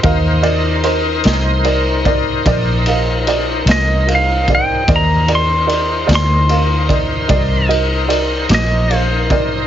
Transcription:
<<
  \new Staff \with { instrumentName = "Electric slide guitar" } { \time 12/8 \key c \minor \tempo 4. = 50 c''4. r2. ees''8 f''8 g''8 | bes''8 c'''4 c'''2 r4 ees''8 c''4 | }
  \new Staff \with { instrumentName = "Tonewheel organ" } { \time 12/8 \key c \minor <ees' bes' c''>1. | <ees' bes' c''>1. | }
  \new Staff \with { instrumentName = "Upright piano" } { \time 12/8 \key c \minor <ees' bes' f''>8 <ees' bes' d''>8 <ees' bes' c''>8 <ees' bes' ees''>8 <ees' bes' d''>8 <ees' bes' d''>8 <ees' bes' d''>8 <ees' bes' f''>8 <ees' bes' d''>8 <ees' bes' ees''>8 <ees' bes' f''>8 <ees' bes' d''>8 | <ees' bes' d''>8 <ees' bes' d''>8 <ees' bes' d''>8 <ees' bes' d''>8 <ees' bes' f''>8 <ees' bes' d''>8 <ees' bes' d''>8 <ees' bes' ees''>8 <ees' bes' d''>8 <ees' bes' d'''>8 <ees' bes' f''>8 <ees' bes' d''>8 | }
  \new Staff \with { instrumentName = "Fingered electric bass" } { \clef bass \time 12/8 \key c \minor ees,4. c,4. bes,,4. c,4. | ees,4. d,4. c,4. bes,,4. | }
  \new DrumStaff \with { instrumentName = "Drums" } \drummode { \time 12/8 <bd cymr>8 cymr8 cymr8 <cymr sn>8 cymr8 <bd cymr>8 <bd cymr>8 cymr8 cymr8 <cymr sn>8 cymr8 <bd cymr>8 | <bd cymr>8 cymr8 cymr8 <cymr sn>8 cymr8 <bd cymr>8 <bd cymr>8 cymr8 cymr8 <cymr sn>8 cymr8 <bd cymr>8 | }
>>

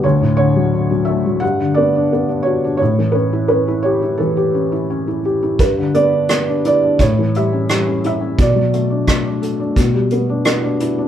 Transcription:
<<
  \new Staff \with { instrumentName = "Felt piano" } { \time 4/4 \key a \mixolydian \tempo 4 = 87 << { cis''8 cis''4 e''8 fis''8 d''4 cis''8 | cis''8 b'8 b'8 cis''8 a'4. r8 | b'8 d''4 d''8 cis''8 e''4 e''8 | d''2.~ d''8 r8 | } \\ { d,16 a,16 d16 fis16 d16 fis16 a16 fis16 g,16 d16 b16 d'16 b16 d'16 fis'16 d'16 | a,16 e16 cis'16 e'16 cis'16 e'16 g'16 e'16 e16 g'16 cis'16 e'16 cis'16 e'16 g'16 e'16 | g,16 d16 b16 d'16 b16 d'16 e'16 d'16 a,16 e16 g16 cis'16 g16 cis'16 e'16 cis'16 | b,16 fis16 a16 d'16 a16 d'16 a'16 d'16 b,16 g16 b16 d'16 b16 d'16 e'16 d'16 | } >> }
  \new DrumStaff \with { instrumentName = "Drums" } \drummode { \time 4/4 r4 r4 r4 r4 | r4 r4 r4 r4 | <hh bd>8 hh8 <hh ss>8 hh8 <hh bd>8 hh8 <hh ss>8 hh8 | <hh bd>8 hh8 <hh bd ss>8 hh8 <hh bd>8 hh8 <hh ss>8 hh8 | }
>>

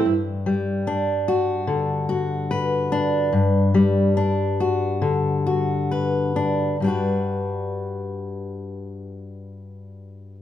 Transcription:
\new Staff \with { instrumentName = "Steel-string acoustic guitar" } { \time 4/4 \key g \major \tempo 4 = 69 << { r4 d'8 fis'4 fis'8 b'8 d'8 | r4 d'8 fis'4 fis'8 b'8 d'8 | <g d' fis' b'>1 | } \\ { g,8 g4. d2 | g,8 g4. d2 | g,1 | } >> }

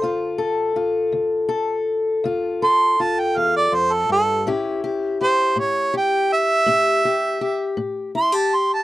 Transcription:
<<
  \new Staff \with { instrumentName = "Harmonica" } { \time 12/8 \key d \minor \tempo 4. = 54 c''8 r2. c'''8 a''16 g''16 f''16 d''16 c''16 a'16 a'8 | r4 c''8 cis''8 g''8 e''2 r8 c'''16 a''16 c'''16 a''16 | }
  \new Staff \with { instrumentName = "Steel-string acoustic guitar" } { \time 12/8 \key d \minor << { <d f'>8 a'8 f'4 a'4 f'8 a'8 f'2 | <cis' e' g'>8 g'8 g'4 g'4 g'8 g'8 g'4 e'16 g'8. | } \\ { d,4 r8 d,4 r8 d,4 r8 e,8 f,8 g,8 | a,4 r8 a,4 r8 a,4 r8 a,4 r8 | } >> }
>>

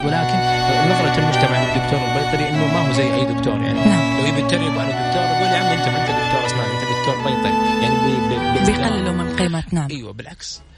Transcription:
<<
  \new Staff \with { instrumentName = "Violin" } { \time 6/8 \key b \minor \tempo 4. = 51 fis''4. g''16 e''16 fis''4 | e''8 cis''8 r8 e''8. cis''16 d''16 e''16 | fis''4. a''8 b''4 | a''4. g''8 r4 | }
  \new Staff \with { instrumentName = "Violin" } { \time 6/8 \key b \minor fis'4. g'16 e'16 fis'4 | e'8 cis'8 r8 e'8. cis'16 d'16 e'16 | fis'4. a'8 b'4 | a'4. g'8 r4 | }
  \new Staff \with { instrumentName = "Viola" } { \time 6/8 \key b \minor d'2. | cis'2. | d'2. | b2. | }
  \new Staff \with { instrumentName = "Cello" } { \clef bass \time 6/8 \key b \minor b,2. | ais,2. | b,2. | d,4. e,4. | }
>>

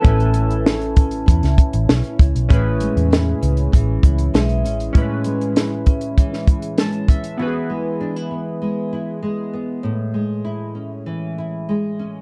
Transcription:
<<
  \new Staff \with { instrumentName = "Clean electric guitar" } { \time 4/4 \key a \major \tempo 4 = 98 a'2. r4 | r1 | r1 | r1 |
r1 | }
  \new Staff \with { instrumentName = "Synth keys" } { \time 4/4 \key a \major << { r1 | r1 | r2. a''8 e''8 | r1 |
r1 | } \\ { <cis' e' b' gis''>1 | <cis' e' gis' b'>1 | <gis cis' e' b'>1 | <b e' fis' gis' b'>1 |
r1 | } >> }
  \new Staff \with { instrumentName = "Nylon-string guitar" } { \time 4/4 \key a \major <a, e'>8 cis'4 cis'8 e'4 cis'8 e'8 | a,8 gis8 e'8 cis'8 e8 e'8 gis8 cis'8 | a,8 gis8 e'8 cis'8 e8 e'8 gis8 cis'8 | e8 gis8 d'16 e'16 b8 gis8 e'8 gis8 b8 |
a,8 gis8 e'8 cis'8 e8 e'8 gis8 cis'8 | }
  \new Staff \with { instrumentName = "Picked electric bass" } { \clef bass \time 4/4 \key a \major a,,2 e,16 cis,16 r16 a,,16 b,,16 r16 cis,16 b,,16 | a,,8. e,8. cis,8 a,,8 cis,8 b,,8 a,,8 | r1 | r1 |
r1 | }
  \new DrumStaff \with { instrumentName = "Drums" } \drummode { \time 4/4 <hh bd>16 hh16 hh16 hh16 sn16 hh16 <hh bd>16 hh16 <hh bd>16 <hh sn>16 <hh bd>16 hh16 sn16 hh16 <hh bd>16 hh16 | <hh bd>8 hh16 hh16 <hh sn>8 hh16 hh16 <hh bd>8 <hh bd>16 hh16 <hh sn>16 hh16 hh16 hh16 | <hh bd>8 hh16 hh16 <hh sn>8 <hh bd>16 hh16 <hh bd>16 sn16 <hh bd>16 hh16 <hh sn>16 hh16 <hh bd>16 hh16 | r4 r4 r4 r4 |
r4 r4 r4 r4 | }
>>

